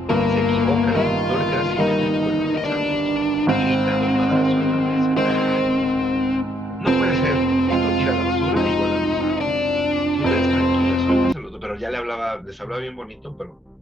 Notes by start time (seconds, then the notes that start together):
Already playing: F3 G#3 C4
0.09 G1 G2 A#3 A#4
0.94 D#3 G3 A#3 F4 F5
1.78 D#3 G3 A#3 D#4 D#5
2.57 D#5
2.64 D4 D5
3.47 G#1 G#2 C4 C5
4.31 D#3 G#3 C4
5.16 D#3 G#3 C4 C5
6.86 F1 F2 C4 C5
7.71 F3 G#3 C4 F4 F5
8.54 F3 G#3 C4 D#4 D#5
9.40 D4 D5
10.24 F1 F2 C4 C5
11.08 F3 G#3 C4